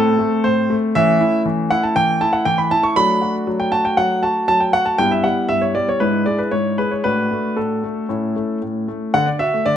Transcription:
0.00 0.18 A2 medium
0.00 0.17 A3 medium
0.00 0.91 C4 medium
0.00 0.44 A4 loud
0.19 0.43 A3 medium
0.44 0.69 A2 medium
0.44 0.75 C5 loud
0.70 0.94 A3 medium
0.95 1.20 E3 medium
0.95 2.93 A3 medium
0.95 2.93 C#4 medium
0.95 1.40 E5 loud
1.21 1.45 E4 medium
1.46 1.70 E3 medium
1.71 1.95 E4 medium
1.71 1.83 F#5 loud
1.83 1.96 A5 medium
1.96 2.20 E3 medium
1.96 2.21 G5 loud
2.21 2.46 E4 medium
2.21 2.33 A5 loud
2.33 2.46 F#5 medium
2.45 2.71 E3 medium
2.45 2.58 G5 loud
2.58 2.71 B5 medium
2.71 2.96 E4 medium
2.71 2.84 A5 loud
2.83 2.96 C#6 medium
2.96 3.21 F#3 medium
2.96 4.94 A3 medium
2.96 4.94 D4 medium
2.96 3.34 B5 loud
3.21 3.46 F#4 medium
3.47 3.72 F#3 medium
3.60 3.72 G5 medium
3.72 3.97 F#4 medium
3.72 3.85 A5 loud
3.85 3.98 G5 medium
3.97 4.22 F#3 medium
3.97 4.23 F#5 loud
4.23 4.47 F#4 medium
4.23 4.47 A5 loud
4.48 4.73 F#3 medium
4.48 4.61 A5 loud
4.60 4.73 G5 medium
4.73 4.98 F#4 medium
4.73 4.86 F#5 loud
4.86 4.98 A5 medium
4.98 5.23 G2 medium
4.98 5.96 B3 medium
4.98 5.96 E4 medium
4.98 5.11 G5 loud
5.11 5.24 E5 medium
5.24 5.48 G3 medium
5.24 5.49 F#5 medium
5.49 5.73 G2 medium
5.49 5.61 E5 loud
5.62 5.74 C#5 medium
5.75 5.99 G3 medium
5.75 5.87 D5 medium
5.89 6.01 C#5 medium
6.00 6.25 G#2 medium
6.00 7.00 D4 soft
6.00 7.00 E4 soft
6.00 6.23 B4 medium
6.26 6.51 G#3 medium
6.26 6.39 D5 medium
6.38 6.52 B4 medium
6.51 6.77 G#2 medium
6.51 6.78 C#5 medium
6.78 7.04 G#3 medium
6.78 6.91 B4 medium
6.91 7.04 C#5 medium
7.04 7.30 A2 medium
7.04 8.06 D4 soft
7.04 8.06 F#4 soft
7.04 7.57 B4 loud
7.31 7.56 A3 medium
7.57 7.82 A2 medium
7.57 8.57 A4 medium
7.84 8.09 A3 medium
8.09 8.35 A2 medium
8.09 9.10 C#4 soft
8.09 9.10 E4 soft
8.36 8.61 A3 medium
8.62 8.88 A2 medium
8.88 9.14 A3 medium
9.14 9.27 D3 medium
9.14 9.27 F#5 loud
9.26 9.41 D4 medium
9.26 9.40 D5 medium
9.39 9.54 F#4 medium
9.39 9.66 E5 loud
9.54 9.67 A3 medium
9.66 9.76 D3 medium
9.66 9.76 D5 loud

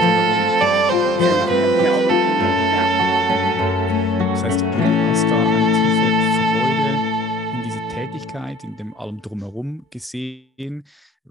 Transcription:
0.00 1.18 F3 medium
0.00 2.41 F3 medium
0.00 0.64 A3 medium
0.00 0.65 A3 medium
0.00 0.61 A4 medium
0.00 0.62 A4 medium
0.00 2.40 A4 medium
0.32 0.90 C4 medium
0.60 1.79 G3 medium
0.60 1.78 G4 medium
0.60 0.90 D5 medium
0.89 1.49 C4 medium
0.89 2.08 F4 medium
0.89 1.19 C5 medium
1.19 2.46 F3 medium
1.19 2.09 A3 medium
1.19 1.48 C5 medium
1.49 2.46 C4 soft
1.49 2.11 B4 medium
1.79 2.46 G3 medium
1.79 2.46 G4 medium
2.09 2.39 A3 medium
2.09 2.46 F4 soft
2.09 4.19 A4 medium
2.40 3.58 F#2 medium
2.40 3.58 A3 medium
2.40 4.92 A4 medium
2.70 3.29 C#4 soft
3.00 4.18 F#3 medium
3.00 4.19 F#4 medium
3.29 4.50 C#4 soft
3.29 3.89 C#4 medium
3.59 4.72 F#2 medium
3.59 4.49 A3 soft
3.89 4.82 A3 soft
3.89 4.84 C#4 soft
4.20 4.81 F#3 soft
4.20 4.87 F#4 medium
4.49 4.81 A3 soft
4.49 4.86 C#4 soft
4.73 8.25 A2 medium
4.77 8.29 E3 medium
4.77 8.30 E3 medium
4.77 7.96 A4 medium
4.82 8.33 A3 medium
4.82 8.36 C#4 medium
4.86 8.37 C#4 medium
4.86 8.41 E4 medium
4.92 8.44 A4 medium

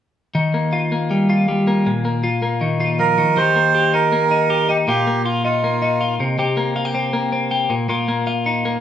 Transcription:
0.35 2.27 D#3 medium
0.54 0.92 A#3 soft
0.73 1.29 F4 medium
0.92 1.67 A#3 soft
1.11 1.47 G3 medium
1.30 2.23 F4 medium
1.48 1.90 G3 medium
1.67 2.04 A#3 medium
1.86 3.22 A#2 medium
2.05 2.42 A#3 soft
2.24 2.80 F4 medium
2.42 3.55 A#3 medium
2.61 3.18 D#3 medium
2.80 3.40 F4 medium
2.99 3.40 F3 medium
2.99 3.38 A#4 medium
3.18 3.36 D#3 medium
3.37 4.87 D#3 medium
3.37 3.73 G4 medium
3.37 3.95 C5 loud
3.56 4.12 A#3 soft
3.75 4.49 G4 medium
3.94 4.31 D#4 medium
3.94 4.71 A#4 medium
4.12 5.07 A#3 medium
4.31 4.69 D#4 soft
4.50 4.88 G4 medium
4.69 4.92 D#4 medium
4.69 4.77 G4 medium
4.88 6.20 A#2 medium
4.88 5.24 F4 medium
4.88 5.23 G4 medium
5.07 5.63 A#3 soft
5.25 5.43 F4 medium
5.25 6.00 F4 medium
5.44 5.82 D#4 medium
5.44 6.15 F4 medium
5.64 6.42 A#3 medium
5.82 6.79 D#4 medium
6.01 6.23 F4 medium
6.20 6.37 C3 medium
6.39 7.69 C3 medium
6.39 6.76 G4 medium
6.57 7.13 A#3 soft
6.76 6.85 F4 medium
6.85 7.50 G4 medium
6.94 7.31 C4 medium
7.13 8.08 A#3 medium
7.32 7.74 C4 soft
7.51 7.74 G4 medium
7.70 7.88 A#2 medium
7.89 8.81 A#2 medium
7.89 8.27 F4 medium
8.08 8.65 A#3 medium
8.27 8.81 F4 medium
8.46 8.81 D#4 medium
8.65 8.81 A#3 medium

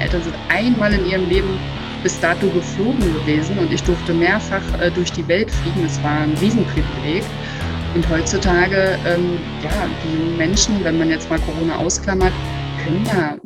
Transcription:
0.07 0.87 D1 loud
0.07 0.90 D2 loud
0.07 kick loud
0.50 crash medium
0.90 1.30 E1 loud
0.90 1.31 E2 loud
0.90 kick loud
1.32 1.72 C#1 loud
1.32 1.75 C#2 loud
1.32 kick loud
1.32 crash medium
1.75 2.97 D1 loud
1.75 2.99 D2 loud
2.17 crash medium
2.40 snare soft
3.00 3.81 C#1 loud
3.00 3.83 C#2 loud
3.00 kick loud
3.00 snare loud
3.00 crash medium
3.85 5.06 E1 loud
3.85 5.09 E2 loud
3.85 kick medium
3.85 crash medium
4.69 kick loud
4.69 crash medium
5.10 5.49 C#1 medium
5.10 5.43 C#2 medium
5.52 6.74 C#1 medium
5.52 6.76 C#2 loud
5.52 kick loud
5.52 crash medium
5.75 snare soft
6.36 snare loud
6.36 crash medium
6.77 7.57 D1 loud
6.77 7.60 D2 loud
6.77 kick loud
7.21 snare medium
7.60 7.99 E1 loud
7.60 8.02 E2 loud
7.60 mid tom loud
7.81 floor tom medium
8.02 8.42 C#1 loud
8.02 8.44 C#2 loud
8.02 kick loud
8.02 crash medium
8.44 9.66 D1 loud
8.44 9.69 D2 loud
8.44 kick loud
8.86 crash medium
9.09 snare soft
9.70 10.50 C#1 medium
9.70 10.53 C#2 loud
9.70 kick loud
9.70 snare loud
9.70 crash medium
10.53 11.75 E1 medium
10.53 11.78 E2 loud
10.53 kick loud
10.53 crash medium
11.37 kick loud
11.37 crash medium
11.79 12.18 C#1 medium
11.79 12.13 C#2 medium
12.20 13.24 C#1 loud
12.20 13.24 C#2 loud
12.20 kick loud
12.20 crash medium
12.43 snare soft
13.04 snare loud
13.04 crash medium

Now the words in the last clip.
Eltern sind einmal in ihrem Leben bis dato geflogen gewesen und ich durfte mehrfach äh, durch die Welt fliegen. Das war ein Riesenprivileg. Und heutzutage, ähm, ja, die jungen Menschen, wenn man jetzt mal Corona ausklammert, können ja